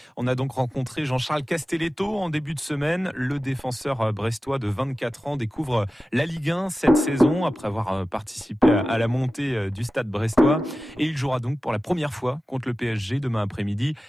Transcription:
0.75 closed hi-hat medium
0.97 closed hi-hat medium
1.18 closed hi-hat medium
1.40 closed hi-hat medium
1.62 closed hi-hat soft
1.73 closed hi-hat medium
1.84 closed hi-hat medium
2.06 closed hi-hat medium
2.13 closed hi-hat medium
2.21 closed hi-hat medium
2.28 closed hi-hat medium
2.39 closed hi-hat soft
2.50 closed hi-hat medium
2.72 closed hi-hat soft
2.77 closed hi-hat medium
2.83 closed hi-hat medium
2.88 closed hi-hat medium
3.16 closed hi-hat soft
3.21 closed hi-hat soft
3.27 closed hi-hat medium
3.32 closed hi-hat medium
3.38 closed hi-hat medium
3.43 closed hi-hat medium
3.48 closed hi-hat soft
3.54 closed hi-hat soft
3.59 closed hi-hat medium
3.81 closed hi-hat medium
3.89 closed hi-hat medium
3.96 closed hi-hat medium
4.03 closed hi-hat medium
4.25 closed hi-hat medium
4.47 closed hi-hat medium
4.69 closed hi-hat medium
4.91 closed hi-hat medium
5.13 closed hi-hat soft
5.24 closed hi-hat medium
5.34 closed hi-hat medium
5.56 closed hi-hat medium
5.64 closed hi-hat medium
5.71 closed hi-hat medium
5.78 closed hi-hat medium
5.89 closed hi-hat soft
6.00 closed hi-hat medium
6.22 closed hi-hat medium
6.29 closed hi-hat medium
6.37 closed hi-hat medium
6.66 closed hi-hat medium
6.77 closed hi-hat soft
6.88 snare loud
6.88 clap medium
6.88 closed hi-hat medium
7.10 closed hi-hat medium
7.21 snare medium
7.32 closed hi-hat medium
7.54 closed hi-hat soft
7.59 closed hi-hat soft
7.64 closed hi-hat medium
7.70 closed hi-hat medium
7.75 closed hi-hat medium
7.97 closed hi-hat medium
8.19 closed hi-hat medium
8.41 closed hi-hat medium
8.63 snare loud
8.63 clap medium
8.63 closed hi-hat soft
8.74 closed hi-hat medium
8.85 closed hi-hat medium
9.07 closed hi-hat medium
9.14 closed hi-hat medium
9.21 closed hi-hat medium
9.29 closed hi-hat medium
9.40 closed hi-hat soft
9.51 closed hi-hat medium
9.72 closed hi-hat soft
9.78 closed hi-hat medium
9.83 closed hi-hat medium
9.89 closed hi-hat medium
10.16 closed hi-hat soft
10.22 closed hi-hat soft
10.27 closed hi-hat medium
10.33 closed hi-hat medium
10.38 snare loud
10.38 clap medium
10.38 closed hi-hat medium
10.49 closed hi-hat soft
10.55 closed hi-hat soft
10.60 closed hi-hat medium
10.82 closed hi-hat medium
10.89 closed hi-hat medium
10.97 closed hi-hat medium
11.04 closed hi-hat medium
11.26 closed hi-hat medium
11.48 closed hi-hat medium
11.70 closed hi-hat medium
11.91 closed hi-hat medium

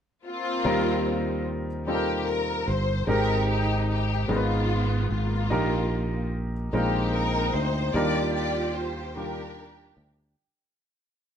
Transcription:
0.25 1.43 A#3 medium
0.25 1.42 C4 medium
0.25 1.42 F4 medium
0.64 2.63 D#2 medium
0.64 1.82 D#3 medium
0.64 1.67 G3 medium
0.64 1.67 C4 medium
0.64 1.67 D#4 medium
0.64 1.67 F4 medium
0.64 1.67 A#4 medium
1.87 2.89 G3 medium
1.87 2.89 C4 medium
1.87 2.89 D#4 soft
1.87 2.89 F4 medium
1.87 2.25 G4 medium
1.87 1.94 A4 soft
1.95 2.93 A#4 medium
2.28 2.68 A#4 medium
2.68 3.05 G1 medium
2.68 3.09 C5 medium
3.07 4.25 G#1 medium
3.07 4.25 G#2 medium
3.07 4.10 G#3 medium
3.07 4.10 C4 medium
3.07 4.10 D#4 medium
3.07 4.26 D#4 medium
3.07 4.10 G4 medium
3.07 3.49 G4 medium
3.07 3.46 A#4 medium
3.07 4.10 A#4 medium
3.50 3.89 G4 medium
3.90 4.27 G4 medium
4.28 5.06 G#1 medium
4.28 5.47 G#2 medium
4.28 5.31 G#3 medium
4.28 5.31 B3 medium
4.28 5.48 B3 medium
4.28 5.31 D#4 soft
4.28 5.31 F4 soft
4.28 5.11 F4 medium
4.28 4.36 A#4 soft
4.36 5.35 B4 medium
5.11 5.48 G#1 medium
5.11 6.29 A#3 soft
5.11 6.29 F4 medium
5.50 6.68 A#1 medium
5.50 6.69 A#2 medium
5.50 6.53 D#4 medium
5.50 6.53 G4 medium
5.50 6.53 A#4 medium
6.73 7.50 A#1 medium
6.73 7.91 A#2 medium
6.73 7.75 G#3 medium
6.73 7.75 C4 medium
6.73 7.91 C4 medium
6.73 7.75 D#4 medium
6.73 7.91 D#4 medium
6.73 7.76 F4 medium
6.73 7.11 G4 medium
6.73 7.76 A#4 medium
7.14 7.54 A#4 medium
7.54 7.91 D2 medium
7.54 7.94 C5 medium
7.94 9.93 D#2 medium
7.94 9.12 D#3 medium
7.94 8.97 G3 medium
7.94 8.97 D4 medium
7.94 8.97 D#4 medium
7.94 9.12 F4 medium
7.94 8.97 F4 medium
7.94 9.13 G4 medium
7.94 8.97 A#4 medium
7.94 8.33 D5 medium
8.34 8.72 D5 medium
8.76 9.16 C5 medium
9.16 10.19 D#3 soft
9.16 10.18 G3 medium
9.16 10.19 D4 soft
9.16 10.35 D4 medium
9.16 10.19 F4 soft
9.16 10.19 G4 medium
9.16 10.35 G4 medium
9.16 10.08 A#4 medium
9.97 10.34 D2 medium

